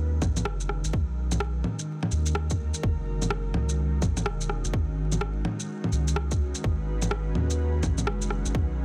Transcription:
0.00 0.20 D#2 loud
0.00 8.84 D#3 medium
0.00 0.93 G#3 loud
0.00 0.93 C#4 medium
0.00 0.92 F#4 medium
0.00 0.93 B4 medium
0.22 0.47 A#1 medium
0.22 kick loud
0.22 low bongo medium
0.22 shaker soft
0.37 low bongo soft
0.37 shaker medium
0.45 0.82 F#1 loud
0.45 cross-stick loud
0.60 shaker soft
0.69 cross-stick medium
0.84 0.92 G#1 loud
0.84 shaker medium
0.93 1.63 B1 loud
0.93 kick loud
1.32 8.84 G#3 medium
1.32 low bongo soft
1.32 shaker medium
1.40 cross-stick loud
1.59 8.84 C#4 medium
1.64 low bongo medium
1.79 8.84 F#4 medium
1.79 4.73 A#4 medium
1.79 shaker medium
2.03 low bongo medium
2.11 2.73 D#2 medium
2.11 shaker soft
2.26 shaker medium
2.35 cross-stick loud
2.50 kick loud
2.50 shaker soft
2.74 shaker medium
2.83 3.54 F#1 loud
2.83 kick loud
3.22 low bongo soft
3.22 shaker medium
3.30 cross-stick loud
3.54 4.01 C#2 loud
3.54 low bongo medium
3.69 shaker medium
4.02 4.27 G#1 medium
4.02 kick loud
4.02 low bongo medium
4.02 shaker soft
4.17 low bongo soft
4.17 shaker medium
4.25 4.63 E1 loud
4.25 cross-stick loud
4.41 shaker soft
4.49 cross-stick medium
4.64 4.73 F#1 medium
4.64 shaker medium
4.73 5.44 G#1 loud
4.73 kick loud
5.12 low bongo soft
5.12 shaker medium
5.21 cross-stick loud
5.45 low bongo medium
5.60 shaker medium
5.78 8.84 B4 medium
5.84 low bongo medium
5.92 6.53 C#2 medium
5.92 shaker soft
6.08 shaker soft
6.16 cross-stick loud
6.31 kick loud
6.31 shaker soft
6.55 shaker soft
6.64 7.34 G#1 loud
6.64 kick loud
7.02 low bongo medium
7.02 shaker medium
7.11 cross-stick loud
7.35 7.82 D#2 loud
7.35 low bongo medium
7.50 shaker medium
7.83 8.08 A#1 medium
7.83 kick medium
7.83 low bongo medium
7.83 shaker soft
7.98 low bongo soft
7.98 shaker soft
8.06 8.44 F#1 loud
8.06 cross-stick loud
8.22 shaker soft
8.30 cross-stick medium
8.45 8.54 G#1 loud
8.45 shaker soft
8.55 8.84 B1 loud
8.55 kick loud

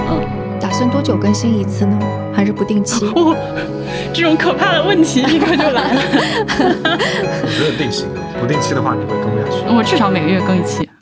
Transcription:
0.00 3.20 G#2 medium
0.00 0.20 G#3 medium
0.00 0.48 B3 medium
0.00 0.48 F#4 medium
0.00 0.20 B4 medium
0.00 0.10 B5 medium
0.15 0.39 C#3 medium
0.15 0.39 B4 medium
0.15 0.28 B4 soft
0.33 0.58 F#3 medium
0.33 0.46 B4 soft
0.52 0.76 C#5 medium
0.52 0.76 F#5 medium
0.70 0.95 D#3 medium
0.70 0.94 C#5 medium
0.70 0.84 B5 medium
0.89 1.13 D#4 medium
1.07 1.32 C#3 medium
1.07 1.32 G#4 medium
1.26 1.50 G#3 medium
1.26 1.51 B4 medium
1.26 1.40 B5 medium
1.44 1.69 C#3 medium
1.44 1.69 B4 medium
1.63 1.88 F#3 medium
1.82 2.06 G#3 medium
1.82 2.06 C#5 medium
1.82 2.06 F#5 medium
2.00 2.25 D#3 medium
2.00 2.25 C#5 medium
2.00 2.15 B5 medium
2.19 2.44 D#4 medium
2.37 2.62 C#3 medium
2.37 2.62 G#4 medium
2.57 2.81 G#3 medium
2.57 2.81 B4 medium
2.57 2.71 B5 medium
2.75 3.00 C#3 medium
2.75 3.00 B4 medium
2.94 3.18 F#3 medium
3.12 3.37 G#3 medium
3.12 3.37 C#5 medium
3.12 3.37 F#5 medium
3.31 8.42 C#2 medium
3.31 3.56 D#3 medium
3.31 5.70 B3 medium
3.31 5.70 E4 medium
3.31 3.45 B4 soft
3.31 3.56 C#5 medium
3.31 3.45 G#5 medium
3.50 3.74 D#4 medium
3.50 3.63 B4 soft
3.68 3.93 C#3 medium
3.68 3.93 G#4 medium
3.68 3.82 B4 medium
3.87 4.11 F#3 medium
3.87 4.11 G#4 medium
3.87 4.01 B4 medium
3.87 4.01 G#5 medium
4.05 4.30 C#3 medium
4.05 4.30 B4 medium
4.05 4.19 B4 medium
4.24 4.48 E3 medium
4.24 4.38 B4 medium
4.24 4.38 G#5 medium
4.42 4.67 F#3 medium
4.42 4.56 B4 medium
4.42 4.67 B4 medium
4.42 4.67 E5 medium
4.61 4.86 D#3 medium
4.61 4.75 B4 medium
4.61 4.86 C#5 medium
4.61 4.76 G#5 medium
4.80 5.05 D#4 medium
4.80 4.93 B4 medium
4.98 5.23 C#3 medium
4.98 5.23 G#4 medium
4.98 5.12 B4 medium
5.17 5.42 F#3 medium
5.17 5.42 G#4 medium
5.17 5.31 B4 medium
5.17 5.31 G#5 medium
5.36 5.60 C#3 medium
5.36 5.49 B4 soft
5.36 5.61 B4 medium
5.55 5.79 E3 medium
5.55 5.68 B4 soft
5.55 5.69 G#5 medium
5.73 5.98 F#3 medium
5.73 5.98 B4 medium
5.73 5.98 E5 medium
5.92 6.16 D#3 medium
5.92 6.16 C#5 medium
5.92 6.06 G#5 medium
6.11 6.35 D#4 medium
6.29 6.54 C#3 medium
6.29 6.54 G#4 medium
6.48 6.72 F#3 medium
6.48 6.72 G#4 medium
6.48 6.62 G#5 medium
6.66 6.91 C#3 medium
6.66 6.91 F#4 medium
6.66 6.91 B4 medium
6.85 7.10 E3 medium
6.85 6.99 G#5 medium
7.04 7.28 F#3 medium
7.04 7.28 B4 medium
7.04 7.28 E5 medium
7.22 7.47 D#3 medium
7.22 7.47 C#5 medium
7.22 7.37 G#5 medium
7.41 7.66 D#4 loud
7.60 7.84 C#3 medium
7.60 7.84 G#4 medium
7.78 8.03 F#3 medium
7.78 8.03 G#4 medium
7.78 7.93 G#5 medium
7.97 8.22 C#3 medium
7.97 8.21 F#4 medium
7.97 8.21 B4 medium
8.16 8.40 E3 medium
8.16 8.30 G#5 medium
8.34 8.59 F#3 loud
8.34 8.59 B4 medium
8.34 8.59 E5 medium
8.53 10.82 G#2 medium
8.53 8.78 D#3 medium
8.53 10.82 B3 medium
8.53 10.82 F#4 medium
8.53 8.66 B4 soft
8.53 8.78 C#5 medium
8.53 8.67 B5 loud
8.72 8.96 D#4 loud
8.72 8.85 B4 medium
8.90 9.15 C#3 medium
8.90 9.15 G#4 medium
8.90 9.04 B4 medium
9.09 9.33 G#3 medium
9.09 9.33 B4 medium
9.09 9.22 B4 medium
9.09 9.23 B5 medium
9.28 9.52 C#3 medium
9.28 9.52 G#4 medium
9.28 9.41 B4 medium
9.28 9.52 B4 medium
9.46 9.70 F#3 medium
9.46 9.60 B4 medium
9.46 9.60 B5 medium
9.65 9.89 G#3 medium
9.65 9.78 B4 medium
9.65 9.89 C#5 medium
9.65 9.89 F#5 medium
9.83 10.08 D#3 medium
9.83 9.97 B4 medium
9.83 10.08 C#5 medium
9.83 9.97 B5 medium
10.02 10.26 D#4 medium
10.02 10.15 B4 medium
10.20 10.45 C#3 medium
10.20 10.45 G#4 medium
10.20 10.34 B4 medium
10.39 10.64 G#3 medium
10.39 10.64 B4 medium
10.39 10.52 B4 medium
10.39 10.53 B5 medium
10.58 10.82 C#3 medium
10.58 10.82 G#4 medium
10.58 10.82 B4 medium
10.58 10.71 B4 medium
10.77 10.82 F#3 medium
10.77 10.82 B4 soft
10.77 10.82 B5 medium

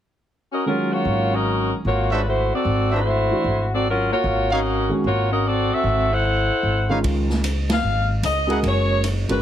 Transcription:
0.52 0.65 C#4 medium
0.52 0.65 F#4 medium
0.52 0.65 A#4 medium
0.52 0.65 D#5 medium
0.66 1.77 D#3 soft
0.66 0.91 F#3 medium
0.66 1.78 F#3 soft
0.66 1.77 G#3 soft
0.66 1.78 C#4 soft
0.66 0.91 C#4 medium
0.66 0.91 F4 medium
0.66 0.90 A#4 medium
0.92 1.32 A#3 medium
0.92 1.32 F4 medium
0.92 1.32 F#4 medium
0.92 1.32 C#5 medium
1.05 1.70 G#1 medium
1.34 1.73 C#4 medium
1.34 1.73 F#4 medium
1.34 1.73 A#4 medium
1.34 1.73 D#5 medium
1.85 2.50 G#1 medium
1.85 2.10 A#3 medium
1.85 2.10 F4 medium
1.85 2.10 F#4 medium
1.85 2.10 C#5 medium
2.12 2.26 G#3 medium
2.12 2.26 C#4 medium
2.12 2.21 D4 medium
2.12 2.26 F4 medium
2.12 2.21 F#4 medium
2.12 2.26 B4 medium
2.12 2.21 C5 medium
2.12 2.21 E5 medium
2.27 2.50 A3 medium
2.27 2.51 E4 medium
2.27 2.51 F#4 medium
2.27 2.51 C5 medium
2.54 2.93 C4 medium
2.54 2.93 F#4 medium
2.54 2.93 A4 medium
2.54 2.93 D5 medium
2.65 3.30 G#1 medium
2.91 3.69 A3 medium
2.91 3.00 D4 medium
2.91 3.69 E4 medium
2.91 3.01 F#4 medium
2.91 3.68 F#4 medium
2.91 3.01 C5 medium
2.91 3.68 C5 medium
2.91 3.00 E5 medium
3.31 3.43 E3 soft
3.31 3.44 A3 soft
3.31 3.44 D4 soft
3.31 3.44 F#4 soft
3.44 4.09 G#1 medium
3.74 3.86 C4 medium
3.74 3.86 F#4 medium
3.74 3.86 A4 medium
3.74 3.86 D5 medium
3.89 4.11 F#3 medium
3.89 4.11 C#4 medium
3.89 4.11 F4 medium
3.89 4.11 A#4 medium
4.12 4.48 A#3 medium
4.12 4.49 F4 medium
4.12 4.49 F#4 medium
4.12 4.49 C#5 medium
4.24 4.89 G#1 medium
4.51 4.92 C#4 medium
4.51 4.60 D#4 medium
4.51 4.60 F#4 medium
4.51 4.92 F#4 medium
4.51 4.92 A#4 medium
4.51 4.60 C#5 medium
4.51 4.92 D#5 medium
4.51 4.60 F5 medium
4.89 5.02 D#3 soft
4.89 5.03 G#3 soft
4.89 5.03 C#4 soft
4.89 5.03 F#4 medium
5.04 5.69 G#1 medium
5.04 5.29 A#3 medium
5.04 5.29 F4 medium
5.04 5.29 F#4 medium
5.04 5.30 C#5 medium
5.31 5.44 C#4 medium
5.31 5.44 F#4 medium
5.31 5.44 A#4 medium
5.31 5.44 D#5 medium
5.47 5.72 C4 medium
5.47 5.72 F#4 medium
5.47 5.72 A4 medium
5.47 5.72 D5 medium
5.73 6.11 C4 medium
5.73 6.12 F#4 medium
5.73 6.11 A4 medium
5.73 6.11 E5 medium
5.84 6.48 G#1 medium
6.12 6.91 E4 medium
6.12 6.91 A4 medium
6.12 6.91 C5 medium
6.12 6.91 F#5 medium
6.63 7.00 G#1 medium
6.89 7.41 D#3 soft
6.89 7.41 G#3 soft
6.89 7.41 C#4 soft
6.89 7.00 D#4 medium
6.89 7.42 F4 soft
6.89 6.99 B4 medium
6.89 7.00 C#5 medium
6.89 6.99 F5 medium
7.04 7.79 C#2 medium
7.04 kick soft
7.04 ride medium
7.30 snare soft
7.44 hi-hat pedal medium
7.44 ride medium
7.69 8.08 F5 medium
7.69 snare medium
7.69 ride medium
7.83 8.20 G#1 medium
8.23 8.60 C#2 medium
8.23 8.62 D#5 medium
8.23 hi-hat pedal medium
8.23 ride medium
8.47 8.99 G#3 medium
8.47 8.99 C#4 soft
8.47 8.59 E4 medium
8.47 9.00 F#4 soft
8.47 8.59 G#4 medium
8.47 9.00 A#4 medium
8.47 8.59 A#4 medium
8.47 8.59 F#5 medium
8.47 ride soft
8.63 9.25 F#1 medium
8.63 kick soft
8.63 ride medium
8.67 9.05 C#5 medium
9.04 hi-hat pedal medium
9.04 ride medium
9.29 9.41 G1 medium
9.29 9.41 G#3 medium
9.29 9.41 C#4 soft
9.29 9.41 F#4 soft
9.29 9.41 A#4 medium
9.29 9.41 B4 medium
9.29 ride soft

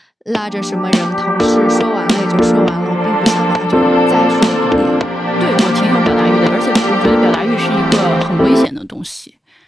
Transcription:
0.35 4.97 F3 medium
0.35 7.30 A#3 medium
0.35 7.30 D4 medium
0.35 3.63 G4 medium
0.35 2.66 G4 medium
0.35 kick loud
0.44 8.29 C5 medium
0.53 7.34 F5 medium
0.91 8.29 A5 medium
0.91 snare loud
1.40 2.36 A#3 medium
1.40 2.36 D4 medium
1.40 2.36 F4 medium
1.40 2.36 A4 medium
1.40 kick loud
1.81 kick loud
2.10 snare loud
2.38 2.62 A#3 medium
2.38 2.62 D4 medium
2.38 2.62 F4 medium
2.38 2.62 A4 medium
2.38 kick medium
2.68 5.96 A#3 medium
2.68 4.99 A4 medium
2.68 kick loud
3.26 snare loud
3.55 kick loud
3.73 4.69 C4 medium
3.73 4.69 D4 medium
3.73 4.69 F4 medium
3.73 4.69 A4 medium
4.43 snare loud
4.72 4.95 C4 medium
4.72 4.95 D4 medium
4.72 4.95 F4 medium
4.72 4.95 A4 medium
4.72 kick loud
5.01 7.32 F3 medium
5.01 8.29 G4 medium
5.01 8.65 G4 medium
5.01 kick loud
5.59 snare loud
6.06 7.02 A#3 medium
6.06 7.02 D4 medium
6.06 7.02 F4 medium
6.06 7.02 A4 medium
6.06 kick loud
6.47 kick loud
6.75 snare loud
7.05 7.28 A#3 medium
7.05 7.28 D4 medium
7.05 7.28 F4 medium
7.05 7.28 A4 loud
7.05 kick medium
7.34 8.65 E3 medium
7.34 8.65 A3 medium
7.34 8.65 C4 medium
7.34 8.65 A4 medium
7.34 kick loud
7.58 8.65 G5 medium
7.79 8.65 D5 medium
7.92 snare loud
8.21 kick loud
8.39 8.65 C4 medium
8.39 8.65 E4 medium
8.39 8.65 G4 medium
8.39 8.65 A4 medium

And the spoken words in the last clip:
拉着什么人同事说完了也就说完了，我并不想把它就是再说一遍。对我挺有表达欲的，而且我觉得表达欲是一个很危险的东西。